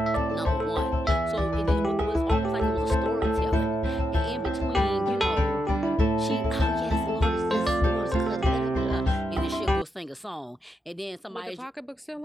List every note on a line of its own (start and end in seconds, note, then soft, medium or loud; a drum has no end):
0.00 1.05 A2 medium
0.00 0.14 E4 medium
0.00 0.14 A4 medium
0.00 0.15 C5 medium
0.00 0.13 E5 medium
0.00 0.15 A5 medium
0.06 0.14 E5 medium
0.14 0.46 C4 medium
0.14 0.30 E4 medium
0.14 0.29 A4 medium
0.14 0.47 D5 medium
0.14 0.30 E5 medium
0.14 0.28 A5 medium
0.14 bombo low medium
0.30 0.44 E4 soft
0.30 0.45 A4 soft
0.30 0.45 A5 soft
0.45 0.76 E4 medium
0.45 0.77 E4 soft
0.45 0.76 A4 medium
0.45 0.62 C5 medium
0.45 0.77 C5 medium
0.45 0.76 E5 medium
0.45 0.77 A5 medium
0.45 bombo low medium
0.60 0.75 A4 medium
0.76 1.07 C4 medium
0.76 0.92 E4 medium
0.76 0.91 A4 medium
0.76 1.05 C5 medium
0.76 0.92 E5 medium
0.76 0.91 A5 medium
0.76 bombo rim soft
0.76 bombo low medium
0.92 1.07 E4 soft
0.92 1.08 A4 soft
0.92 1.07 A5 soft
0.92 bombo low medium
1.07 2.27 E2 medium
1.07 1.37 E4 medium
1.07 1.38 G#4 medium
1.07 1.36 B4 medium
1.07 1.36 E5 loud
1.07 1.36 E5 medium
1.07 1.37 G#5 medium
1.07 bombo low medium
1.37 1.68 E3 medium
1.37 1.52 E4 medium
1.37 1.52 B4 medium
1.37 1.70 D5 medium
1.37 1.53 E5 medium
1.37 1.51 G#5 medium
1.37 bombo low medium
1.53 1.67 E4 soft
1.53 1.67 B4 soft
1.53 1.67 G#5 soft
1.53 bombo low medium
1.67 1.99 G#3 medium
1.67 1.98 E4 medium
1.67 1.99 G#4 medium
1.67 1.84 B4 medium
1.67 1.98 B4 medium
1.67 1.98 E5 medium
1.67 1.99 G#5 medium
1.67 bombo low medium
1.85 1.99 G4 medium
1.99 2.29 E3 soft
1.99 2.14 E4 medium
1.99 2.15 G#4 medium
1.99 2.14 B4 medium
1.99 2.15 E5 medium
1.99 2.13 G#5 medium
1.99 bombo rim medium
1.99 bombo low soft
2.14 2.31 E4 medium
2.14 2.30 E4 soft
2.14 2.30 B4 soft
2.14 2.30 G#5 soft
2.14 bombo low medium
2.30 3.50 A2 medium
2.30 2.60 E4 medium
2.30 2.37 A4 medium
2.30 2.61 A4 medium
2.30 2.61 C5 medium
2.30 2.60 E5 medium
2.30 2.61 A5 medium
2.30 bombo low medium
2.45 2.61 G4 medium
2.60 2.91 A3 medium
2.60 2.77 E4 medium
2.60 2.92 A4 medium
2.60 2.77 C5 medium
2.60 2.76 E5 medium
2.60 2.76 A5 medium
2.60 bombo low medium
2.76 2.90 E4 soft
2.76 2.91 C5 soft
2.76 2.91 A5 soft
2.76 bombo low medium
2.90 3.22 C4 soft
2.90 3.23 E4 medium
2.90 3.22 A4 medium
2.90 3.07 C5 medium
2.90 3.23 C5 medium
2.90 3.22 E5 medium
2.90 3.23 A5 medium
2.90 bombo low medium
3.06 3.21 A4 medium
3.22 3.53 A3 soft
3.22 3.37 E4 medium
3.22 3.54 A4 medium
3.22 3.36 C5 medium
3.22 3.37 E5 soft
3.22 3.36 A5 medium
3.22 bombo rim medium
3.22 bombo low medium
3.37 3.52 E4 soft
3.37 3.52 C5 soft
3.37 3.52 A5 soft
3.37 bombo low medium
3.52 4.73 A2 medium
3.52 3.83 E4 medium
3.52 4.41 E4 medium
3.52 3.84 A4 medium
3.52 3.83 C5 medium
3.52 3.82 E5 medium
3.52 3.83 A5 medium
3.52 bombo low medium
3.83 4.14 C4 medium
3.83 3.99 E4 medium
3.83 3.98 C5 medium
3.83 3.99 E5 medium
3.83 3.97 A5 medium
3.83 bombo low medium
3.98 4.13 E4 soft
3.98 4.13 C5 soft
3.98 4.13 A5 soft
3.98 bombo low medium
4.14 4.45 E3 soft
4.14 4.44 E4 medium
4.14 4.45 A4 medium
4.14 4.45 C5 medium
4.14 4.43 E5 medium
4.14 4.45 A5 medium
4.14 bombo low medium
4.44 4.76 C4 soft
4.44 4.60 E4 medium
4.44 4.60 C5 medium
4.44 4.60 E5 medium
4.44 4.59 A5 medium
4.44 bombo rim soft
4.44 bombo low soft
4.60 4.76 E4 soft
4.60 4.75 C5 medium
4.60 4.76 A5 medium
4.60 bombo low soft
4.75 5.36 G2 medium
4.75 5.23 G4 loud
4.75 5.07 G4 medium
4.75 5.05 B4 medium
4.75 5.05 D5 medium
4.75 5.04 G5 medium
4.75 5.05 B5 medium
4.75 bombo low medium
5.06 5.56 G3 soft
5.06 5.56 B3 soft
5.06 5.57 D4 medium
5.06 5.22 B4 medium
5.06 5.21 D5 medium
5.06 5.22 G5 medium
5.06 5.20 B5 medium
5.21 5.64 A4 loud
5.21 5.36 B4 soft
5.21 5.36 D5 soft
5.21 5.36 B5 medium
5.21 bombo low soft
5.36 5.98 D3 medium
5.36 5.68 G4 medium
5.36 5.67 B4 medium
5.36 5.68 D5 medium
5.36 5.67 G5 medium
5.36 5.68 B5 medium
5.36 bombo low medium
5.67 5.93 G3 soft
5.67 5.93 B3 soft
5.67 5.93 D4 medium
5.67 5.74 G4 medium
5.67 5.84 B4 medium
5.67 5.84 D5 medium
5.67 5.84 G5 medium
5.67 5.83 B5 medium
5.67 bombo low medium
5.83 6.87 E4 medium
5.83 5.99 B4 soft
5.83 5.99 D5 soft
5.83 5.99 B5 medium
5.98 6.59 A2 medium
5.98 6.28 E4 medium
5.98 6.29 A4 medium
5.98 6.30 C5 medium
5.98 6.27 E5 medium
5.98 6.29 A5 medium
5.98 bombo low medium
6.29 6.79 A3 medium
6.29 6.79 C4 soft
6.29 6.44 E4 medium
6.29 6.79 E4 medium
6.29 6.43 A4 medium
6.29 6.45 E5 medium
6.29 6.43 A5 medium
6.44 6.59 E4 soft
6.44 6.59 A4 soft
6.44 6.60 A5 medium
6.44 bombo low medium
6.59 7.20 E2 medium
6.59 6.89 E4 medium
6.59 6.90 A4 loud
6.59 6.91 C5 medium
6.59 6.89 E5 medium
6.59 6.90 A5 medium
6.59 bombo low medium
6.90 7.15 A3 soft
6.90 7.16 C4 soft
6.90 7.06 E4 medium
6.90 7.16 E4 medium
6.90 7.07 A4 medium
6.90 7.06 E5 medium
6.90 7.06 A5 medium
6.90 bombo low medium
7.07 7.22 E4 soft
7.07 7.21 A4 medium
7.07 7.22 A5 medium
7.20 7.81 F2 medium
7.20 7.51 A4 medium
7.20 7.54 A4 loud
7.20 7.52 C5 medium
7.20 7.53 F5 medium
7.20 bombo low medium
7.51 8.01 A3 medium
7.51 8.02 C4 soft
7.51 8.02 F4 medium
7.51 7.68 A4 medium
7.51 7.66 C5 medium
7.51 7.68 C5 medium
7.51 7.68 F5 medium
7.67 7.83 C5 soft
7.67 8.10 D5 loud
7.67 7.83 F5 medium
7.67 bombo low medium
7.81 8.43 C3 medium
7.81 8.12 A4 medium
7.81 8.13 C5 medium
7.81 8.14 F5 medium
7.81 bombo low medium
8.12 8.38 A3 soft
8.12 8.39 C4 soft
8.12 8.39 F4 medium
8.12 8.29 A4 medium
8.12 8.27 C5 medium
8.12 8.30 C5 medium
8.12 8.29 F5 medium
8.12 bombo low medium
8.26 8.34 A4 medium
8.26 8.45 F5 medium
8.32 8.44 C5 soft
8.43 9.05 C3 medium
8.43 8.75 E4 medium
8.43 9.01 G4 medium
8.43 8.76 G4 medium
8.43 8.74 C5 medium
8.43 8.75 E5 medium
8.43 8.76 C6 medium
8.43 bombo low medium
8.75 9.25 G3 soft
8.75 9.25 C4 soft
8.75 8.90 E4 medium
8.75 9.25 E4 medium
8.75 8.91 C5 medium
8.75 8.90 E5 medium
8.75 8.89 C6 medium
8.75 bombo low soft
8.90 9.05 E4 soft
8.90 9.06 E5 medium
8.90 9.06 C6 medium
8.90 bombo low medium
9.06 9.66 G2 medium
9.06 9.35 E4 medium
9.06 9.37 G4 medium
9.06 9.35 C5 medium
9.06 9.36 E5 medium
9.06 9.36 C6 medium
9.06 bombo low medium
9.36 9.61 G3 soft
9.36 9.62 C4 soft
9.36 9.52 E4 medium
9.36 9.62 E4 medium
9.36 9.52 C5 medium
9.36 9.52 E5 medium
9.36 9.51 C6 medium
9.36 bombo rim soft
9.36 bombo low medium
9.52 9.68 E4 soft
9.52 9.68 E5 soft
9.52 9.68 C6 medium
9.67 9.82 G2 medium
9.67 9.82 G4 loud
9.67 9.82 G4 medium
9.67 9.82 B4 medium
9.67 9.82 D5 medium
9.67 9.82 G5 medium
9.67 9.82 B5 medium
9.67 bombo low medium